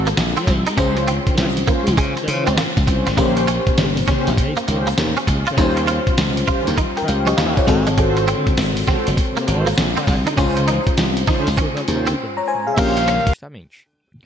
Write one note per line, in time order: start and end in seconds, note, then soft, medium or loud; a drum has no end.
0.00 0.12 G#1 medium
0.00 0.43 G#3 medium
0.00 0.43 C4 medium
0.00 0.44 F#4 medium
0.00 0.44 A4 medium
0.07 0.13 A#3 medium
0.07 closed hi-hat medium
0.17 0.33 A#1 medium
0.17 snare loud
0.17 closed hi-hat medium
0.37 0.43 C4 medium
0.37 closed hi-hat soft
0.47 0.63 C2 medium
0.47 muted clean electric guitar stroke soft
0.47 kick medium
0.47 closed hi-hat medium
0.67 0.73 D#4 medium
0.67 closed hi-hat medium
0.77 1.18 C#2 loud
0.77 3.13 G#3 medium
0.77 1.06 C#4 medium
0.77 3.13 C#4 medium
0.77 0.89 C#4 medium
0.77 1.06 F4 medium
0.77 3.14 F4 medium
0.77 1.06 C5 medium
0.77 3.14 C5 medium
0.77 kick medium
0.77 closed hi-hat medium
0.97 muted clean electric guitar stroke soft
0.97 closed hi-hat soft
1.07 1.19 C4 medium
1.07 closed hi-hat medium
1.27 kick medium
1.27 closed hi-hat medium
1.37 1.62 C2 loud
1.37 snare loud
1.37 closed hi-hat medium
1.57 closed hi-hat medium
1.67 1.79 A#3 medium
1.67 1.88 C#4 medium
1.67 1.88 F4 medium
1.67 1.89 C5 medium
1.67 kick medium
1.67 closed hi-hat medium
1.87 1.96 C#2 medium
1.87 closed hi-hat medium
1.97 2.13 C#3 medium
1.97 2.09 G#3 medium
1.97 kick medium
1.97 closed hi-hat medium
2.17 muted clean electric guitar stroke soft
2.17 closed hi-hat soft
2.27 2.44 C#3 medium
2.27 2.48 C#4 medium
2.27 2.48 F4 medium
2.27 2.49 C5 medium
2.27 closed hi-hat medium
2.47 2.56 C#2 medium
2.47 2.53 C4 medium
2.47 closed hi-hat medium
2.57 2.69 A#3 medium
2.57 snare loud
2.57 closed hi-hat medium
2.77 2.86 C#2 loud
2.77 kick loud
2.77 closed hi-hat soft
2.87 3.03 C2 medium
2.87 3.08 C#4 medium
2.87 3.08 F4 medium
2.87 3.09 C5 medium
2.87 muted clean electric guitar stroke soft
2.87 kick medium
2.87 closed hi-hat medium
3.07 3.16 G#1 medium
3.07 3.13 C4 medium
3.07 snare medium
3.07 closed hi-hat soft
3.17 3.58 A#1 loud
3.17 5.53 A#3 medium
3.17 3.29 A#3 medium
3.17 3.46 C#4 medium
3.17 5.54 C#4 medium
3.17 3.46 G4 medium
3.17 5.54 G4 medium
3.17 3.46 C5 loud
3.17 5.54 C5 medium
3.17 kick loud
3.17 closed hi-hat medium
3.37 muted clean electric guitar stroke soft
3.37 closed hi-hat medium
3.47 3.59 C#4 medium
3.47 closed hi-hat medium
3.67 kick loud
3.67 closed hi-hat medium
3.78 4.02 G1 loud
3.78 snare loud
3.78 closed hi-hat medium
3.97 closed hi-hat medium
4.07 4.28 C#4 medium
4.07 4.19 C#4 medium
4.07 4.28 G4 medium
4.07 4.29 C5 medium
4.07 kick medium
4.07 snare medium
4.07 closed hi-hat medium
4.27 4.36 A#1 medium
4.27 closed hi-hat medium
4.38 kick medium
4.38 closed hi-hat medium
4.57 4.63 A#3 medium
4.57 closed hi-hat medium
4.67 4.92 C#2 medium
4.67 4.88 C#4 medium
4.67 4.88 G4 medium
4.67 4.89 C5 medium
4.67 muted clean electric guitar stroke soft
4.67 closed hi-hat medium
4.87 4.94 A#3 medium
4.87 closed hi-hat medium
4.98 5.14 D#2 medium
4.98 snare loud
4.98 closed hi-hat medium
5.17 5.23 C#4 medium
5.17 closed hi-hat soft
5.27 5.43 C#2 medium
5.27 muted clean electric guitar stroke soft
5.27 kick medium
5.27 closed hi-hat medium
5.47 5.53 F4 medium
5.47 closed hi-hat soft
5.57 5.98 D#2 loud
5.57 7.63 G3 medium
5.57 5.86 C#4 medium
5.57 7.64 C#4 medium
5.57 5.69 D#4 medium
5.57 5.86 F4 medium
5.57 6.76 F4 medium
5.57 5.86 G4 medium
5.57 5.86 C5 loud
5.57 6.76 C5 medium
5.57 kick loud
5.57 closed hi-hat medium
5.77 muted clean electric guitar stroke soft
5.77 closed hi-hat soft
5.87 5.99 F4 medium
5.87 closed hi-hat medium
6.07 kick medium
6.07 closed hi-hat soft
6.18 6.43 C#2 loud
6.18 snare loud
6.18 closed hi-hat medium
6.37 closed hi-hat medium
6.47 6.68 C#4 medium
6.47 6.59 F4 medium
6.47 6.68 F4 medium
6.47 6.69 G4 medium
6.47 6.69 C5 medium
6.47 kick loud
6.47 closed hi-hat medium
6.67 6.76 D#2 medium
6.67 closed hi-hat medium
6.78 6.89 D#4 medium
6.78 kick medium
6.78 closed hi-hat medium
6.97 7.08 A#4 medium
6.97 7.07 G5 medium
6.97 muted clean electric guitar stroke soft
6.97 closed hi-hat soft
7.07 7.33 C#2 medium
7.07 7.28 C#4 medium
7.07 7.28 F4 medium
7.07 7.29 G4 medium
7.07 7.29 C5 medium
7.07 7.26 F5 medium
7.07 closed hi-hat medium
7.27 7.33 C#4 medium
7.27 7.56 G4 medium
7.27 7.55 D#5 medium
7.27 closed hi-hat medium
7.37 7.54 D#2 medium
7.37 7.49 A#3 medium
7.37 snare loud
7.37 closed hi-hat medium
7.56 7.70 C#4 medium
7.56 7.70 F4 medium
7.56 7.86 F4 medium
7.56 7.71 G4 medium
7.56 7.71 C5 medium
7.56 7.85 C#5 medium
7.56 kick loud
7.56 closed hi-hat soft
7.67 8.32 G#1 loud
7.67 10.03 G#3 medium
7.67 10.04 C4 medium
7.67 10.04 F#4 medium
7.67 10.04 A4 medium
7.67 muted clean electric guitar stroke soft
7.67 kick medium
7.67 closed hi-hat medium
7.87 7.93 G#3 medium
7.87 closed hi-hat medium
7.97 8.09 G#3 medium
7.97 8.26 F#4 medium
7.97 8.26 A4 medium
7.97 8.26 C5 loud
7.97 kick loud
7.97 closed hi-hat medium
8.17 muted clean electric guitar stroke medium
8.17 closed hi-hat medium
8.28 8.39 C4 medium
8.28 closed hi-hat medium
8.47 kick medium
8.47 closed hi-hat medium
8.57 8.83 G#1 loud
8.57 snare loud
8.57 closed hi-hat medium
8.77 closed hi-hat medium
8.87 8.99 C4 medium
8.87 9.08 F#4 medium
8.87 9.08 A4 medium
8.87 9.09 C5 medium
8.87 kick medium
8.87 snare medium
8.87 open hi-hat medium
9.07 9.16 F#1 medium
9.07 closed hi-hat medium
9.17 kick medium
9.17 closed hi-hat medium
9.37 9.43 A#3 medium
9.37 closed hi-hat soft
9.47 9.72 G#1 medium
9.47 9.68 F#4 medium
9.47 9.68 A4 medium
9.47 9.69 C5 medium
9.47 muted clean electric guitar stroke soft
9.47 closed hi-hat medium
9.66 9.73 A#3 medium
9.66 closed hi-hat medium
9.78 9.94 A#1 medium
9.78 snare loud
9.78 closed hi-hat medium
9.97 10.03 C4 medium
9.97 closed hi-hat soft
10.07 10.23 C2 medium
10.07 muted clean electric guitar stroke soft
10.07 kick medium
10.07 open hi-hat medium
10.27 10.33 D#4 medium
10.27 closed hi-hat soft
10.37 10.78 C#2 loud
10.37 12.73 G#3 medium
10.37 10.66 C#4 medium
10.37 12.73 C#4 medium
10.37 10.49 C#4 medium
10.37 10.66 F4 medium
10.37 12.74 F4 medium
10.37 10.66 C5 medium
10.37 12.15 C5 medium
10.37 kick medium
10.37 closed hi-hat medium
10.57 muted clean electric guitar stroke soft
10.57 closed hi-hat soft
10.68 10.79 D#4 medium
10.68 closed hi-hat medium
10.87 kick loud
10.87 closed hi-hat medium
10.97 11.23 C2 loud
10.97 snare loud
10.97 closed hi-hat medium
11.17 closed hi-hat medium
11.27 11.48 C#4 medium
11.27 11.39 D#4 medium
11.27 11.48 F4 medium
11.27 11.49 C5 medium
11.27 kick loud
11.27 snare medium
11.27 open hi-hat medium
11.47 11.56 C#2 medium
11.47 closed hi-hat medium
11.57 11.69 C#4 medium
11.57 kick medium
11.57 closed hi-hat medium
11.77 muted clean electric guitar stroke soft
11.77 closed hi-hat soft
11.87 12.12 D#2 medium
11.87 12.08 C#4 medium
11.87 12.08 F4 medium
11.87 12.09 C5 medium
11.87 closed hi-hat medium
12.07 12.13 C4 medium
12.07 closed hi-hat medium
12.37 12.47 C#5 medium
12.37 12.47 A#5 medium
12.48 12.66 C5 medium
12.48 12.66 G#5 medium
12.67 12.96 G#4 medium
12.67 12.95 F5 medium
12.74 13.34 C#3 medium
12.74 13.34 F3 medium
12.74 13.34 G3 medium
12.74 13.34 A#3 medium
12.74 12.89 A#3 medium
12.74 13.06 C#4 medium
12.74 13.34 C#4 medium
12.74 13.06 G4 medium
12.74 12.81 E5 medium
12.74 kick loud
12.74 closed hi-hat medium
12.74 crash medium
12.78 13.18 A#1 loud
12.78 13.34 G4 medium
12.78 13.34 A#4 medium
12.78 13.06 C5 loud
12.78 13.34 F5 loud
12.97 muted clean electric guitar stroke soft
12.97 closed hi-hat medium
13.08 13.19 C#4 medium
13.08 closed hi-hat medium
13.27 kick medium
13.27 closed hi-hat medium